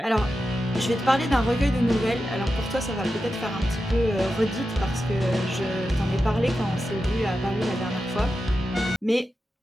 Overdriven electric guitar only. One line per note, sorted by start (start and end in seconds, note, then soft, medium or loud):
0.17 0.73 B2 medium
0.17 0.74 F#3 medium
0.17 0.74 B3 medium
0.74 1.01 B2 medium
0.74 1.02 F#3 medium
0.74 1.02 B3 medium
1.02 1.29 B2 medium
1.02 1.30 F#3 medium
1.02 1.31 B3 medium
1.30 1.87 B2 medium
1.30 1.88 F#3 medium
1.30 1.88 B3 medium
1.88 2.16 B2 medium
1.88 2.17 F#3 medium
1.88 2.17 B3 medium
2.17 2.45 B2 medium
2.17 2.45 F#3 medium
2.17 2.45 B3 medium
2.46 3.02 A2 medium
2.46 3.03 E3 medium
2.46 3.04 A3 medium
3.03 3.31 A2 medium
3.03 3.32 E3 medium
3.03 3.32 A3 medium
3.32 3.59 A2 medium
3.32 3.60 E3 medium
3.32 3.61 A3 medium
3.61 4.17 A2 medium
3.61 4.17 E3 medium
3.61 4.18 A3 medium
4.18 4.45 A2 medium
4.18 4.46 E3 medium
4.18 4.46 A3 medium
4.46 4.74 A2 medium
4.46 4.74 E3 medium
4.46 4.74 A3 medium
4.76 5.31 E2 medium
4.76 5.32 B2 medium
4.76 5.33 E3 medium
5.33 5.60 E2 medium
5.33 5.60 B2 medium
5.33 5.61 E3 medium
5.61 5.89 E2 medium
5.61 5.89 B2 medium
5.61 5.90 E3 medium
5.90 6.46 E2 medium
5.90 6.47 B2 medium
5.90 6.47 E3 medium
6.47 6.74 E2 medium
6.47 6.75 B2 medium
6.47 6.76 E3 medium
6.76 7.03 E2 medium
6.76 7.02 B2 medium
6.76 7.04 E3 medium
7.03 7.60 B2 medium
7.03 7.60 F#3 medium
7.03 7.61 B3 medium
7.61 7.88 B2 medium
7.61 7.89 F#3 medium
7.61 7.90 B3 medium
7.89 8.16 B2 medium
7.89 8.17 F#3 medium
7.89 8.18 B3 medium
8.17 8.74 B2 medium
8.17 8.74 F#3 medium
8.17 8.75 B3 medium
8.75 8.96 B2 medium
8.75 8.96 F#3 medium
8.75 8.96 B3 medium